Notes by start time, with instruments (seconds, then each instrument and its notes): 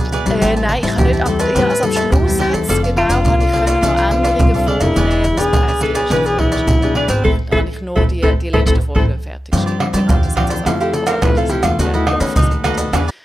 Already playing: upright bass B1, nylon-string guitar B2 B3 D4 G#4, alto saxophone G#4
0.00 cavaquinho G#4 B4 D5, pandeiro, maracas
0.12 cavaquinho E4 G#4 B4 D5, pandeiro, maracas
0.26 upright bass B1, nylon-string guitar G3 C4 E4, cavaquinho G#4 B4 D5, pandeiro, maracas
0.41 upright bass A1, nylon-string guitar A2, cavaquinho G4 C5 E5 A5, pandeiro, maracas, surdo
0.56 cavaquinho C5 E5 A5, pandeiro, maracas
0.69 muted cavaquinho stroke, pandeiro
0.83 upright bass A1, nylon-string guitar G3 C4 E4, cavaquinho C5 E5 A5, pandeiro, maracas
0.98 upright bass E2, nylon-string guitar E3, alto saxophone G4, pandeiro, maracas, surdo
1.13 cavaquinho C5 E5 A5, pandeiro, maracas
1.26 nylon-string guitar G3 C4 E4, cavaquinho G4 C5 E5 A5, alto saxophone A4, pandeiro, maracas
1.39 alto saxophone B4, cavaquinho C5 E5 A5, pandeiro, maracas
1.55 upright bass E2, nylon-string guitar A2 G3 C4 E4, cavaquinho G4 C5 E5 A5, pandeiro, maracas, surdo
1.69 cavaquinho C5 E5 A5, pandeiro, maracas
1.83 nylon-string guitar G3 C4 E4, alto saxophone A4, pandeiro, maracas
1.95 cavaquinho C5 E5 A5, pandeiro, maracas
2.11 upright bass E2, nylon-string guitar E3, alto saxophone G4, muted cavaquinho stroke, pandeiro, maracas, surdo
2.26 nylon-string guitar G3 C4 E4, cavaquinho C5 E5 A5, pandeiro, maracas
2.39 cavaquinho G4 C5 E5 A5, alto saxophone G4, pandeiro
2.52 upright bass E2, alto saxophone A4, cavaquinho C5 E5 A5, pandeiro, maracas
2.68 upright bass F1, nylon-string guitar F3 C4 D4 A4, cavaquinho D4 A4 D5 F5, alto saxophone A4, pandeiro, maracas, surdo
2.83 cavaquinho A4 D5 F5, pandeiro, maracas
2.97 alto saxophone F4, muted cavaquinho stroke, pandeiro
3.09 upright bass F1, nylon-string guitar C4 D4 A4, cavaquinho A4 D5 F5, pandeiro, maracas
3.25 upright bass C2, nylon-string guitar C3, pandeiro, maracas, surdo
3.40 cavaquinho A4 D5 F5, pandeiro, maracas
3.52 nylon-string guitar C4 D4 A4, cavaquinho D4 A4 D5 F5, pandeiro
3.65 cavaquinho A4 D5 F5, pandeiro, maracas
3.81 upright bass C2, nylon-string guitar F3 C4 D4 A4, cavaquinho D4 A4 D5 F5, pandeiro, maracas, surdo
3.97 cavaquinho A4 D5 F5, pandeiro, maracas
4.11 nylon-string guitar C4 D4 A4, pandeiro
4.23 cavaquinho A4 D5 F5, pandeiro, maracas
4.39 upright bass C2, nylon-string guitar C3, muted cavaquinho stroke, pandeiro, maracas, surdo
4.54 nylon-string guitar C4 D4 A4, cavaquinho A4 D5 F5, pandeiro, maracas
4.66 cavaquinho D4 A4 D5 F5, alto saxophone D4, pandeiro
4.80 upright bass F1, nylon-string guitar B3 D4 G#4, alto saxophone E4, cavaquinho A4 D5 F5, pandeiro, maracas
4.96 upright bass E1, nylon-string guitar E3, cavaquinho E4 G#4 B4 D5, pandeiro, maracas, surdo
5.11 cavaquinho G#4 B4 D5, pandeiro, maracas
5.24 muted cavaquinho stroke, pandeiro, maracas
5.37 upright bass E1, nylon-string guitar B3 D4 G#4, alto saxophone G#4, cavaquinho G#4 B4 D5, pandeiro, maracas
5.53 upright bass B1, pandeiro, maracas, surdo
5.67 cavaquinho G#4 B4 D5, pandeiro, maracas
5.81 nylon-string guitar B3 D4 G#4, cavaquinho E4 G#4 B4 D5, alto saxophone A4, pandeiro
5.94 alto saxophone G#4, cavaquinho G#4 B4 D5, pandeiro, maracas
6.10 upright bass B1, nylon-string guitar E3 B3 D4 G#4, cavaquinho E4 G#4 B4 D5, alto saxophone B4, pandeiro, maracas, surdo
6.25 cavaquinho G#4 B4 D5, alto saxophone G#4, pandeiro, maracas
6.39 nylon-string guitar B3 D4 G#4, alto saxophone E4, pandeiro, surdo
6.52 cavaquinho G#4 B4 D5, pandeiro, maracas
6.67 upright bass B1, nylon-string guitar B2, muted cavaquinho stroke, pandeiro, maracas, surdo
6.82 nylon-string guitar B3 D4 G#4, cavaquinho G#4 B4 D5, pandeiro, maracas
6.95 alto saxophone D4, cavaquinho E4 G#4 B4 D5, pandeiro
7.08 upright bass G#1, alto saxophone C4, cavaquinho G#4 B4 D5, pandeiro, maracas
7.24 upright bass A1, nylon-string guitar A3 C4 E4, cavaquinho A4 C5 E5, alto saxophone A4, surdo
7.51 upright bass A1, nylon-string guitar A3 C4 E4, alto saxophone A4, cavaquinho A4 C5 E5, surdo
7.96 upright bass A1, nylon-string guitar A3 C4 E4, alto saxophone A4, cavaquinho A4 C5 E5, surdo
8.22 upright bass A1, nylon-string guitar A3 C4 E4, cavaquinho A4 C5 E5, alto saxophone A4, surdo
8.53 upright bass A1, nylon-string guitar A3 C4 E4, alto saxophone A4, cavaquinho A4 C5 E5, surdo
8.66 upright bass A1, nylon-string guitar A3 C4 E4, alto saxophone A4, cavaquinho A4 C5 E5, surdo
8.95 upright bass A1, nylon-string guitar A3 C4 E4, cavaquinho A4 C5 E5, alto saxophone A4, surdo
9.52 upright bass G2, nylon-string guitar G2 F3 C4 D4, cavaquinho F4 G4 C5 D5, pandeiro, maracas, surdo
9.66 cavaquinho G4 C5 D5, pandeiro, maracas
9.79 nylon-string guitar F3 C4 D4, muted cavaquinho stroke, pandeiro, tamborim
9.93 upright bass G3, cavaquinho G4 C5 D5, pandeiro, maracas
10.09 upright bass E2, nylon-string guitar D3, cavaquinho F4 G4 C5 D5, pandeiro, maracas, surdo
10.24 pandeiro, maracas
10.36 nylon-string guitar F3 C4 D4, cavaquinho F4 G4 C5 D5, pandeiro, tamborim, surdo
10.49 cavaquinho G4 C5 D5, pandeiro, maracas
10.65 upright bass F2, nylon-string guitar F3 A3 C4 E4, cavaquinho E4 A4 C5 F5, pandeiro, tamborim, maracas, surdo
10.80 alto saxophone G4, cavaquinho A4 C5 F5, pandeiro, maracas
10.93 alto saxophone A4, muted cavaquinho stroke, pandeiro, maracas
11.07 cavaquinho A4 C5 F5, alto saxophone A#4, pandeiro, tamborim, maracas
11.22 upright bass F2, nylon-string guitar C3 A3 C4 E4, alto saxophone B4, pandeiro, tamborim, maracas, surdo
11.37 alto saxophone A4, cavaquinho A4 C5 F5, pandeiro, maracas
11.49 cavaquinho E4 A4 C5 F5, alto saxophone G4, pandeiro
11.63 upright bass E2, nylon-string guitar A3 B3 F#4, alto saxophone F4, cavaquinho A4 C5 F5, pandeiro, tamborim, maracas
11.79 upright bass D#2, nylon-string guitar D#3, cavaquinho D#4 A4 B4 D#5, alto saxophone F#4, pandeiro, maracas, surdo
11.93 nylon-string guitar A3 B3 F#4, alto saxophone E4, cavaquinho A4 B4 D#5, pandeiro, maracas
12.07 nylon-string guitar B3 F#4, alto saxophone D#4, muted cavaquinho stroke, pandeiro, tamborim
12.20 upright bass D#3, alto saxophone C#4, cavaquinho A4 B4 D#5, pandeiro, maracas
12.35 upright bass D#2, nylon-string guitar D#3, cavaquinho D#4 A4 B4 D#5, alto saxophone D#4, pandeiro, maracas, surdo
12.51 pandeiro, maracas
12.64 nylon-string guitar A3 B3 F#4, cavaquinho D#4 A4 B4 D#5, pandeiro, tamborim, maracas
12.78 cavaquinho A4 B4 D#5, pandeiro, maracas
12.93 upright bass E2, nylon-string guitar E3 B3 D4 G#4, cavaquinho E4 G#4 B4 D5, pandeiro, tamborim, maracas, surdo
13.08 cavaquinho D5